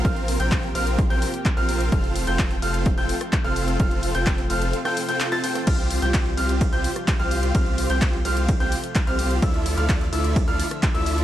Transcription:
Already playing: C3 F3 A#3
0.05 A#1 C4 F4 G4 A#4 C5 F5 F6, kick, closed hi-hat
0.16 closed hi-hat
0.28 open hi-hat
0.40 A#1 C4 F4 A#4 C5 G5 G6, closed hi-hat
0.52 kick, clap, closed hi-hat
0.63 closed hi-hat
0.75 A#1 C4 F4 A#4 C5 F5 F6, open hi-hat
0.87 closed hi-hat
0.99 kick, closed hi-hat
1.10 A#1 C4 F4 A#4 C5 G5 G6, closed hi-hat
1.22 open hi-hat
1.34 closed hi-hat
1.45 kick, clap, closed hi-hat
1.57 A#1 C4 F4 A#4 C5 F5 F6, closed hi-hat
1.69 open hi-hat
1.80 closed hi-hat
1.92 F1 F3 A3 C4 F4 A4 C5 F5 F6, kick, closed hi-hat
2.04 closed hi-hat
2.16 open hi-hat
2.27 F1 C4 F4 A4 C5 G5 G6, closed hi-hat
2.39 kick, clap, closed hi-hat
2.51 closed hi-hat
2.62 F1 C4 F4 A4 C5 F5 F6, open hi-hat
2.74 closed hi-hat
2.86 kick, closed hi-hat
2.98 F1 C4 F4 A4 C5 G5 G6, closed hi-hat
3.09 open hi-hat
3.21 cross-stick, closed hi-hat
3.33 kick, clap, closed hi-hat
3.44 F1 C4 F4 A4 C5 F5 F6, closed hi-hat
3.56 open hi-hat
3.68 closed hi-hat
3.80 F1 C4 F4 C5 F6, kick, closed hi-hat
3.91 closed hi-hat
4.03 open hi-hat
4.15 F1 C4 F4 A4 C5 G5 G6, closed hi-hat
4.26 kick, clap, closed hi-hat
4.38 closed hi-hat
4.50 F1 C4 F4 A4 C5 F5 F6, open hi-hat
4.62 closed hi-hat
4.73 closed hi-hat
4.85 C4 F4 A4 C5 G5 G6, cross-stick, closed hi-hat
4.97 open hi-hat
5.09 C4 F4 A4 C5 G5 G6, closed hi-hat
5.20 clap, closed hi-hat
5.32 C4 F4 A4 C5 A5 A6, closed hi-hat
5.44 C4 F4 A4 C5 G5 G6, open hi-hat
5.55 cross-stick, closed hi-hat
5.67 C2 G3 C4 F4 G4 C5 F5 F6, kick, closed hi-hat, crash, ride
5.79 closed hi-hat
5.91 open hi-hat
6.02 C2 C4 F4 G4 C5 G5 G6, closed hi-hat
6.14 kick, clap, closed hi-hat, ride
6.26 closed hi-hat
6.37 C2 C4 F4 G4 C5 F5 F6, open hi-hat
6.49 closed hi-hat
6.61 kick, closed hi-hat, ride
6.73 C2 C4 F4 G4 C5 G5 G6, closed hi-hat
6.84 open hi-hat
6.96 cross-stick, closed hi-hat
7.08 kick, clap, closed hi-hat, ride
7.19 C2 C4 F4 G4 C5 F5 F6, closed hi-hat
7.31 open hi-hat
7.43 closed hi-hat
7.55 C2 A3 C4 F4 G4 C5 F5 F6, kick, closed hi-hat, ride
7.66 closed hi-hat
7.78 open hi-hat
7.90 C2 C4 F4 G4 C5 G5 G6, closed hi-hat
8.02 kick, clap, closed hi-hat, ride
8.13 closed hi-hat
8.25 C2 C4 F4 G4 C5 F5 F6, open hi-hat
8.37 closed hi-hat
8.49 kick, closed hi-hat, ride
8.60 C2 C4 F4 G4 C5 G5 G6, closed hi-hat
8.72 open hi-hat
8.84 closed hi-hat
8.95 kick, clap, closed hi-hat, ride
9.07 C2 C4 F4 G4 C5 F5 F6, closed hi-hat
9.19 open hi-hat
9.31 closed hi-hat
9.42 D2 D3 E4 F4 D5 E5 E6, kick, closed hi-hat, ride
9.54 closed hi-hat
9.66 open hi-hat
9.77 D2 E4 F4 A4 D5 F5 F6, closed hi-hat
9.89 kick, clap, closed hi-hat, ride
10.01 closed hi-hat
10.13 D2 E4 F4 A4 D5 E5 E6, open hi-hat
10.24 closed hi-hat
10.36 kick, closed hi-hat, ride
10.48 D2 E4 F4 A4 D5 F5 F6, closed hi-hat
10.60 open hi-hat
10.71 cross-stick, closed hi-hat
10.83 kick, clap, closed hi-hat, ride
10.94 D2 E4 F4 A4 D5 E5 E6, closed hi-hat
11.06 open hi-hat
11.18 closed hi-hat

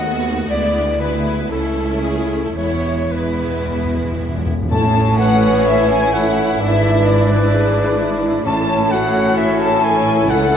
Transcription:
Already playing: D#2 A3 B3
0.00 A3 B3 F#4 F#5
0.49 D2 G#3 B3 E4 D5
1.01 G#3 B3 E4 B4
1.50 C#2 A3 C#4 E4 A4
2.03 G#4
2.44 A4
2.56 E1 E2 G#3 B3 E4 C#5
2.65 E2
2.74 E2
2.83 E2
2.91 E2
3.00 E2
3.09 E2 G#3 B3 E4 B4
3.17 E2
3.26 E2
3.34 E2
3.42 E2
3.51 E2
3.59 E2
3.68 E2
3.76 E2
3.85 E2
3.94 E2
4.02 E2
4.11 E2
4.20 E2
4.28 E2
4.38 E2
4.46 E2
4.55 E2
4.62 E2
4.71 A1 A2 E3 C#4 E4 A4 C#5 A5
5.19 B4 F#5
5.67 E5
5.90 G#5
6.13 A4 F#5
6.59 G#1 G#2 D4 B4 D5 E5
7.07 D5
7.30 B4
7.54 G#4
8.00 E4
8.45 A1 A2 E3 C#4 E4 A4 C#5 A5
8.91 F#4 F#5
9.38 E5
9.60 A5
9.84 E4 G#5
10.29 C#2 A3 A4 F#5

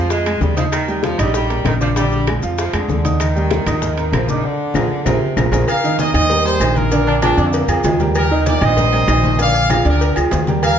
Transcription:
Already playing: F2 F3 F4 F5
0.10 G#3, high bongo, high conga, high timbale, maracas
0.26 G#3 G#4 G#5, high bongo, high conga, high timbale, claves, maracas
0.41 D#2 G3, high bongo, low bongo, high conga, maracas
0.57 F3 D#4 D#5 D#6, high conga, high timbale, maracas
0.72 D#3, high bongo, high conga, high timbale, claves, maracas
0.88 G3 G4 G5, high bongo, high conga, maracas
1.03 F3, high bongo, high conga, high timbale, maracas
1.19 A#1 G3 D#4 D#5 D#6, high bongo, high conga, low conga, high timbale, claves, maracas
1.34 G3, high bongo, high conga, maracas
1.50 A#3 A#4 A#5, high bongo, high timbale, maracas
1.65 A#1 D#3, high bongo, low bongo, high conga, high timbale, claves, maracas
1.80 F3 D4 D5 D6, high conga, maracas
1.96 D3 G3 D4 D5, high bongo, high conga, high timbale, maracas
2.12 high bongo, high conga, maracas
2.27 G#3 G#4 G#5, high bongo, high conga, high timbale, claves, maracas
2.42 F2 F3 F4 F5, high bongo, high conga, maracas
2.58 F3, high bongo, high conga, high timbale, maracas
2.73 F2 D3 G#3 G#4 G#5, high bongo, high conga, high timbale, claves, maracas
2.88 D#2 D3, high bongo, low bongo, high conga, maracas
3.04 D#4 D#5 D#6, high conga, high timbale, maracas
3.20 D#3, high bongo, high conga, high timbale, claves, maracas
3.35 G3 G4 G5, high bongo, high conga, maracas
3.51 high bongo, high conga, high timbale, maracas
3.66 D#2 D#4 D#5 D#6, high bongo, high conga, low conga, high timbale, claves, maracas
3.82 high bongo, high conga, low conga, maracas
3.97 A#3 A#4 A#5, high bongo, high conga, high timbale, maracas
4.13 A#1 F3, high bongo, low bongo, high conga, high timbale, low timbale, claves, maracas
4.28 D#3 D4 D5 D6, high conga, maracas
4.45 D3
4.74 A#1 F4 G#4 A#4, low bongo, high conga, high timbale, claves, maracas
5.06 A#1 C3 F4 G#4 A#4, low bongo, high conga, high timbale, claves, maracas
5.37 A#1 A#2 F4 G#4 A#4, low bongo, high conga, high timbale, claves, maracas
5.52 A#1 F4 G#4 A#4, low bongo, high conga, high timbale, claves, maracas
5.68 A#4 F5, cowbell, high conga, low agogo, claves, maracas
5.84 D#3 D#4 D#5, high conga, maracas
5.99 A#4 D#5, cowbell, high conga, low timbale, low agogo, maracas
6.14 D#2 D#3 D#4 C5 D#5, cowbell, high conga, low conga, low agogo, claves, maracas
6.29 G3 G4 A#4, cowbell, high conga, maracas
6.45 G3 G4 G#4 A#4 C5, high conga, low agogo
6.60 A#1 D#3 D#4 D#5, cowbell, low timbale, low agogo, claves, maracas
6.76 F4 A#4, cowbell, high conga, maracas
6.92 D3 D4 D5, cowbell, high conga, low agogo, maracas
7.07 D4, high conga, low agogo
7.22 F3 D4 F4 G#4, cowbell, high conga, low timbale, low agogo, claves, maracas
7.37 F2 D3 D4 D5, cowbell, low agogo, maracas
7.46 A3
7.53 A#3, cowbell, high conga, maracas
7.68 F2 F3 F4 G#4, high conga, low agogo, claves, maracas
7.84 D#2 F3 G#3 F4 G#4, cowbell, high conga, low timbale, low agogo, maracas
8.00 G3 G4 A#4, cowbell, high conga, maracas
8.15 G4 A#4, cowbell, high conga, low agogo, claves, maracas
8.31 D#3 D#4 D#5, high conga
8.46 A#4 D5, cowbell, high conga, low timbale, low agogo, maracas
8.61 A#1 D#3 D#4 C5 D#5, cowbell, high conga, low conga, low agogo, claves, maracas
8.77 G3 G4 A#4, cowbell, high conga, low conga, maracas
8.93 G3 G4 A#4, low agogo
9.08 A#1 D#3 D#4 D#5, cowbell, low timbale, low agogo, claves, maracas
9.23 cowbell, high conga, maracas
9.39 D3 D4 D5 F5, cowbell, high conga, low agogo, maracas
9.54 high conga, low agogo, maracas
9.70 F3 F4 G#4 D5 F5, cowbell, high conga, low timbale, low agogo, claves, maracas
9.85 D2 D3 D4 G4 A#4 D5, cowbell, low agogo, maracas
10.01 cowbell, high conga, maracas
10.16 D2 F3 F4 G#4, high conga, low agogo, claves, maracas
10.31 D#2 F3 F4 G#4, cowbell, high conga, low timbale, low agogo, maracas
10.47 G3 G4 A#4, cowbell, high conga, maracas
10.63 A#4 F5, cowbell, high conga, low agogo, claves, maracas

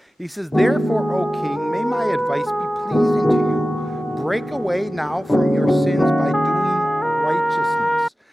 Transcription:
0.52 D#3 G#3 A#3 B3 F#4
0.57 F#4
0.88 G#4
1.56 A#4
1.90 B4
2.46 G#4
2.91 D#3 G#3 A#3 B3 F#4
2.96 G#4
3.24 D#3 G#3 A#3 B3
3.29 F#4
5.29 D3 G#3 A#3 C#4
5.34 F#4
5.63 D3 G#3 A#3 C#4
5.68 F#4
5.98 D#3 F#3 A#3 C#4 F#4
6.02 F5
6.33 G#4
7.02 A#4

